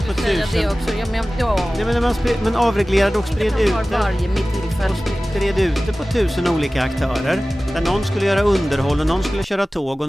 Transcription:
Already playing: G3 D4 G4 A4 B4 D5 A5 B5, reverse cymbal
0.00 kick, snare, closed hi-hat, ride
0.08 snare, ride
0.18 E1, snare, closed hi-hat, ride
0.27 snare, closed hi-hat
0.35 open hi-hat, ride
0.44 closed hi-hat
0.53 E1 E3 B3 E4 G4 B4 F#5, kick, closed hi-hat, ride
0.61 closed hi-hat, cabasa
0.70 snare, closed hi-hat, ride, cabasa
0.79 snare
0.87 snare, closed hi-hat, ride
0.96 cabasa
1.05 E1, kick, open hi-hat, ride, cabasa
1.13 ride
1.23 closed hi-hat, ride
1.31 snare
1.40 kick, closed hi-hat, ride, cabasa
1.57 E1, snare, closed hi-hat, ride
1.66 closed hi-hat, ride, cabasa
1.74 snare, open hi-hat, ride, cabasa
1.83 snare, closed hi-hat
1.92 kick, closed hi-hat, ride
2.01 snare, closed hi-hat, cabasa
2.10 snare, closed hi-hat, ride, cabasa
2.19 snare
2.27 snare, closed hi-hat, ride
2.35 snare, cabasa
2.44 B1, snare, open hi-hat, ride, cabasa
2.53 snare, closed hi-hat
2.62 closed hi-hat, ride
2.71 snare
2.79 kick, closed hi-hat, ride, cabasa
2.88 snare
2.97 snare, closed hi-hat, open hi-hat
3.06 closed hi-hat, cabasa
3.14 open hi-hat, ride, cabasa
3.23 closed hi-hat
3.32 A1 A3 E4 A4 B4 B5, kick, closed hi-hat, ride
3.41 closed hi-hat, cabasa
3.49 snare, closed hi-hat, ride, cabasa
3.58 E5, snare
3.67 snare, closed hi-hat, ride
3.75 cabasa
3.84 A1, kick, open hi-hat, ride, cabasa
3.92 ride
4.02 closed hi-hat, ride
4.10 snare
4.19 kick, closed hi-hat, ride, cabasa
4.36 A1, snare, closed hi-hat, ride
4.45 closed hi-hat, ride, cabasa
4.54 snare, open hi-hat, ride, cabasa
4.63 snare, closed hi-hat
4.71 kick, closed hi-hat, ride
4.80 snare, closed hi-hat, cabasa
4.89 snare, closed hi-hat, ride, cabasa
4.98 snare
5.06 snare, closed hi-hat, ride
5.15 snare, cabasa
5.24 G1, snare, open hi-hat, ride, cabasa
5.32 snare, closed hi-hat
5.41 closed hi-hat, ride
5.50 snare
5.58 kick, closed hi-hat, ride, cabasa
5.68 snare
5.76 A1, snare, closed hi-hat, ride
5.85 kick, closed hi-hat, cabasa
5.93 snare, open hi-hat, ride, cabasa
6.02 snare, closed hi-hat, ride
6.11 C2 C4 G4 D5 E5, kick, closed hi-hat, ride
6.18 D5, closed hi-hat, cabasa
6.24 G4
6.28 snare, closed hi-hat, ride, cabasa
6.37 snare
6.46 snare, closed hi-hat, ride
6.54 cabasa
6.63 C2, kick, open hi-hat, ride, cabasa
6.72 ride
6.81 closed hi-hat, ride
6.89 snare
6.98 kick, closed hi-hat, ride, cabasa
7.16 C2, snare, closed hi-hat, ride
7.24 closed hi-hat, ride, cabasa
7.33 snare, open hi-hat, ride, cabasa
7.42 snare, closed hi-hat
7.50 kick, closed hi-hat, ride
7.59 snare, closed hi-hat, cabasa
7.68 snare, closed hi-hat, ride, cabasa
7.77 snare
7.85 snare, closed hi-hat, ride
7.94 snare, cabasa
8.03 G2, snare, open hi-hat, ride, cabasa
8.11 snare, closed hi-hat
8.20 closed hi-hat, ride
8.30 snare
8.37 kick, closed hi-hat, ride, cabasa
8.46 snare
8.55 snare, closed hi-hat, open hi-hat
8.64 closed hi-hat, cabasa
8.73 open hi-hat, ride, cabasa
8.81 closed hi-hat
8.89 G1 G3 D4 A4 B4, kick, closed hi-hat, ride
8.99 B5, closed hi-hat, cabasa
9.04 A5, snare, closed hi-hat, ride, cabasa
9.16 snare
9.24 snare, closed hi-hat, ride
9.34 cabasa

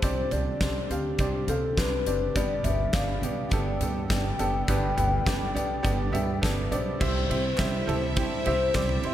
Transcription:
Already playing: G4
0.02 C2 C3 C4 D4 G4 C5 D5, kick, closed hi-hat
0.31 C2 C4 D4 G4 D5, closed hi-hat, floor tom
0.61 C2 C4 D4 G4 D5, kick, snare, closed hi-hat
0.90 D2 C4 D4 G4 F5, closed hi-hat
1.19 C2 C4 D4 G4 D5, kick, closed hi-hat
1.48 C3 C4 D4 G4 A4 F5, closed hi-hat, floor tom
1.77 C2 C4 D4 G4 B4, kick, snare, closed hi-hat
2.06 F#1 C4 D4 G4 D5, closed hi-hat
2.35 G1 G2 D3 G3 B3 D4 G4 D5, kick, closed hi-hat
2.64 G1 G3 B3 D4 G4 D5 E5, closed hi-hat, floor tom
2.92 G1 G3 B3 D4 G4 D5 F5, kick, snare, closed hi-hat
3.21 B1 G3 B3 D4 G4 D5, closed hi-hat
3.49 G1 G2 D3 G3 B3 D4 G4 A4 G5, kick, closed hi-hat
3.79 G2 G3 B3 D4 G4 A4, closed hi-hat, floor tom
4.08 G1 G3 B3 D4 G4 D5, kick, snare, closed hi-hat
4.38 F#1 G3 B3 D4 G4 A4, closed hi-hat
4.67 G1 G2 D3 G3 B3 D4 G4 A4 B4, kick, closed hi-hat
4.97 G1 G3 B3 D4 G4 B4, closed hi-hat, floor tom
5.24 G1 G3 B3 D4 G4 D5, kick, snare, closed hi-hat
5.54 B1 G3 B3 D4 G4 D5, closed hi-hat
5.83 G1 G2 D3 G3 B3 D4 G4 D5, kick, closed hi-hat
6.12 G2 G3 B3 D4 G4 E5, closed hi-hat, floor tom
6.41 G1 G3 B3 D4 G4 A4 B4, kick, snare, closed hi-hat
6.71 B1 G3 B3 D4 G4 C5 D5, closed hi-hat
7.00 C2 C3 G3 C4 E4 G4 E5, kick, crash
7.29 C2 C4 E4 G4 E5, ride
7.58 C2 C3 G3 C4 E4 G4 E5, kick, snare, clap, ride
7.87 C2 C4 E4 G4 A4, floor tom, ride
8.16 G3 C4 E4 G4 C5 G5, kick, ride
8.45 C2 C4 E4 G4 E5, ride
8.74 C2 C3 G3 C4 E4 G4 D5, kick, snare, clap, ride
8.89 floor tom
9.03 B1 C4 E4 G4 C5 E5, ride

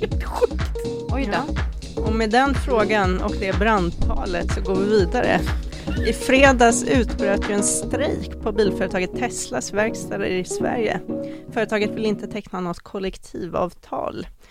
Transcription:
0.02 D#1
0.10 B1 B3 D#4 A#4 C#5, kick, closed hi-hat, tambourine
0.26 closed hi-hat, tambourine
0.36 closed hi-hat, open hi-hat, tambourine
0.50 B1, closed hi-hat, tambourine
0.60 F#1, kick, snare, clap, closed hi-hat, tambourine
0.75 A#4, closed hi-hat, tambourine
0.84 B3 D#4 A#4 C#5, closed hi-hat, open hi-hat, tambourine, low conga
0.99 closed hi-hat, tambourine
1.09 G#4, kick, closed hi-hat, tambourine
1.24 closed hi-hat, tambourine, muted conga
1.32 B3 D#4 A#4 C#5, closed hi-hat, open hi-hat, tambourine
1.48 B1, closed hi-hat, tambourine
1.57 kick, snare, clap, closed hi-hat, tambourine
1.73 closed hi-hat, tambourine
1.82 closed hi-hat, open hi-hat, tambourine, high conga
1.97 B1 A#4, closed hi-hat, tambourine, low conga
2.06 B3 D#4 A#4 C#5, kick, closed hi-hat, tambourine
2.21 closed hi-hat, tambourine
2.31 closed hi-hat, open hi-hat, tambourine
2.46 B1, closed hi-hat, tambourine
2.55 F#1, kick, snare, clap, closed hi-hat, tambourine
2.70 G#4, snare, closed hi-hat, tambourine
2.79 B3 D#4 F#4 A#4 C#5, open hi-hat, tambourine, low conga
2.95 closed hi-hat, tambourine
3.04 kick, closed hi-hat, tambourine
3.19 B1, clap, closed hi-hat, tambourine
3.28 B1 B3 D#4 A#4 C#5, closed hi-hat, open hi-hat, tambourine
3.43 closed hi-hat, tambourine
3.53 B1, kick, snare, clap, closed hi-hat, tambourine
3.68 closed hi-hat, tambourine
3.77 B1, closed hi-hat, open hi-hat, tambourine, high conga
3.92 closed hi-hat, tambourine, muted conga
4.01 B1 B3 D#4 A#4 C#5, kick, closed hi-hat, tambourine
4.17 closed hi-hat, tambourine
4.26 closed hi-hat, open hi-hat, tambourine
4.41 B1, closed hi-hat, tambourine
4.50 F#1, kick, snare, clap, closed hi-hat, tambourine
4.65 A#4, closed hi-hat, tambourine
4.74 B3 D#4 A#4 C#5, closed hi-hat, open hi-hat, tambourine, low conga
4.90 closed hi-hat
4.99 G#4, kick, closed hi-hat, tambourine
5.14 closed hi-hat, tambourine, muted conga
5.23 B3 D#4 F#4 A#4 C#5, closed hi-hat, open hi-hat, tambourine
5.38 B1, closed hi-hat, tambourine
5.48 kick, snare, clap, closed hi-hat, tambourine
5.63 closed hi-hat, tambourine
5.72 snare, closed hi-hat, open hi-hat, tambourine, high conga
5.80 snare, closed hi-hat
5.87 B1, snare, closed hi-hat, tambourine, low conga
5.92 B3, snare, closed hi-hat
5.96 D#4 A#4 C#5, kick, closed hi-hat, tambourine
6.12 closed hi-hat, tambourine
6.21 A#4, closed hi-hat, open hi-hat, tambourine, muted conga
6.36 B1 F#4, closed hi-hat, tambourine
6.45 F#1 F#4, kick, snare, clap, closed hi-hat, tambourine
6.60 snare, closed hi-hat, tambourine
6.69 B3 D#4 A#4 C#5, open hi-hat, tambourine, low conga
6.85 closed hi-hat, tambourine
6.94 kick, closed hi-hat, tambourine
7.09 B1, clap, closed hi-hat, tambourine
7.18 B3 D#4 A#4 C#5, closed hi-hat, open hi-hat, tambourine
7.34 B1, closed hi-hat, tambourine
7.43 snare, clap, closed hi-hat, tambourine
7.58 B3 D#4 A#4 D#5, closed hi-hat, tambourine
7.67 closed hi-hat, open hi-hat, tambourine, high conga
7.82 F#1, closed hi-hat, tambourine, muted conga
7.91 A#3 D#4 F#4 C#5 D#5, closed hi-hat, sub drop
8.07 high conga
8.16 closed hi-hat, open hi-hat, muted conga
8.41 closed hi-hat, high conga
8.56 A#4
8.65 A#3 D#4 F#4 A#4 C#5, closed hi-hat, open hi-hat, low conga
8.80 high conga
8.90 G#4, closed hi-hat
9.04 closed hi-hat
9.13 A#3 D#4 F#4 C#5, closed hi-hat, open hi-hat, high conga
9.29 closed hi-hat
9.38 closed hi-hat
9.53 high conga
9.63 closed hi-hat, open hi-hat
9.77 A#4, low conga
9.86 A#3 D#4 F#4 C#5, closed hi-hat
10.02 high conga
10.11 closed hi-hat, open hi-hat
10.36 closed hi-hat, high conga
10.51 G#4, snare
10.60 A#3 D#4 F#4 C#5, open hi-hat, low conga
10.76 high conga
10.85 closed hi-hat
10.99 closed hi-hat
11.08 A#3 D#4 F#4 C#5, closed hi-hat, open hi-hat, high conga
11.33 closed hi-hat
11.48 high conga
11.58 closed hi-hat, open hi-hat
11.81 A#3 D#4 F#4 C#5, closed hi-hat
11.97 high conga
12.07 closed hi-hat, open hi-hat, muted conga
12.31 closed hi-hat, high conga

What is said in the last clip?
Sjukt. Oj då. Ja. Och med den frågan och det brandtalet så går vi vidare. I fredags utbröt ju en strejk på bilföretaget Teslas verkstäder i Sverige. Företaget vill inte teckna något kollektivavtal.